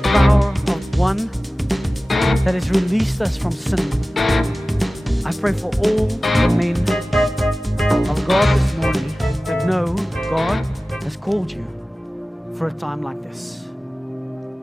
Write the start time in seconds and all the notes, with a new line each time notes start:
0.04 B1 G#4 C5 D#5, snare, closed hi-hat, shaker
0.15 C2, kick, closed hi-hat, shaker
0.30 closed hi-hat, shaker
0.42 closed hi-hat
0.55 A#1, kick, closed hi-hat, shaker
0.66 snare, closed hi-hat, shaker
0.82 muted upright bass stroke, closed hi-hat, shaker
0.93 C2, kick, open hi-hat
1.07 closed hi-hat, shaker
1.18 closed hi-hat, shaker
1.33 A#1, closed hi-hat, shaker
1.44 closed hi-hat, shaker
1.59 A#1, kick, closed hi-hat, shaker
1.70 muted upright bass stroke, snare, closed hi-hat, shaker
1.84 A#1, kick, closed hi-hat, shaker
1.96 closed hi-hat, shaker
2.10 B1 A#3 E4 A4, snare, closed hi-hat, shaker
2.21 C2, kick, closed hi-hat, shaker
2.36 closed hi-hat, shaker
2.48 closed hi-hat
2.62 A#1, kick, closed hi-hat, shaker
2.73 snare, closed hi-hat, shaker
2.88 muted upright bass stroke, closed hi-hat, shaker
2.99 C2, kick, open hi-hat
3.13 closed hi-hat, shaker
3.25 kick, closed hi-hat, shaker
3.39 A#1, closed hi-hat, shaker
3.51 closed hi-hat, shaker
3.65 A#1, kick, closed hi-hat, shaker
3.77 muted upright bass stroke, snare, closed hi-hat, shaker
3.91 A#1, closed hi-hat, shaker
4.03 closed hi-hat, shaker
4.16 A1 A#3 E4 A4, snare, closed hi-hat, shaker
4.29 A#1, kick, closed hi-hat, shaker
4.44 closed hi-hat, shaker
4.55 closed hi-hat
4.69 G#1, kick, closed hi-hat, shaker
4.80 snare, closed hi-hat, shaker
4.94 muted upright bass stroke, closed hi-hat, shaker
5.06 A#1, kick, open hi-hat
5.21 closed hi-hat, shaker
5.32 closed hi-hat, shaker
5.46 G#1, closed hi-hat, shaker
5.58 closed hi-hat, shaker
5.72 G#1, kick, closed hi-hat, shaker
5.84 muted upright bass stroke, snare, closed hi-hat, shaker
5.97 G#1, kick, closed hi-hat, shaker
6.09 closed hi-hat, shaker
6.23 A1 G#4 C5 D#5, snare, closed hi-hat, shaker
6.35 A#1, kick, closed hi-hat, shaker
6.49 closed hi-hat, shaker
6.62 closed hi-hat
6.75 G#1, kick, closed hi-hat, shaker
6.86 C4 G#4 D#5, snare, closed hi-hat, shaker
7.01 muted upright bass stroke, closed hi-hat, shaker
7.13 A#1 C4 G#4 D#5, kick, open hi-hat
7.26 closed hi-hat, shaker
7.38 G#1 C4 G#4 D#5, kick, closed hi-hat, shaker
7.52 closed hi-hat, shaker
7.63 G#1, closed hi-hat, shaker
7.78 G#1 C4 G#4 D#5, kick, closed hi-hat, shaker
7.90 A#1, snare, closed hi-hat, shaker
8.04 C2, snare, closed hi-hat, shaker
8.15 snare, closed hi-hat, shaker
8.30 A#1 G#4 C5 D#5, snare, closed hi-hat, shaker
8.42 C2, kick, closed hi-hat, crash, shaker
8.56 closed hi-hat, shaker
8.67 closed hi-hat, shaker
8.81 A#1 A3 G4 C5, kick, closed hi-hat, shaker
8.93 snare, closed hi-hat, shaker
9.08 muted upright bass stroke, closed hi-hat, shaker
9.20 C2 A#3 A4 E5, kick, open hi-hat, shaker
9.34 closed hi-hat, shaker
9.45 A#3 A4 E5, muted upright bass stroke, closed hi-hat, shaker
9.60 A#1, closed hi-hat, shaker
9.71 closed hi-hat, shaker
9.86 kick, closed hi-hat, shaker
9.97 muted upright bass stroke, snare, closed hi-hat, shaker
10.12 A#1 A3 G4 C5, kick, closed hi-hat, shaker
10.23 closed hi-hat
10.37 B1 A#3 E4 A4, snare, closed hi-hat, shaker
10.49 C2, kick, closed hi-hat, shaker
10.64 closed hi-hat, shaker
10.75 closed hi-hat, shaker
10.89 A#1 A3 G4 C5, kick, closed hi-hat, shaker
11.00 snare, closed hi-hat, shaker
11.15 muted upright bass stroke, closed hi-hat, shaker
11.27 C2 A#3 A4 E5, kick, open hi-hat, shaker
11.42 closed hi-hat, shaker
11.53 A3 G4 C5, kick, closed hi-hat, shaker
11.67 A#1 G3 E4 A#4, closed hi-hat, shaker
11.79 closed hi-hat, shaker
11.94 A#1 A3 G4 C5, kick, closed hi-hat, shaker
12.05 snare, closed hi-hat, shaker
12.19 A#1, closed hi-hat, shaker
12.31 closed hi-hat
12.44 B1 A#3 E4 A4, snare, closed hi-hat, shaker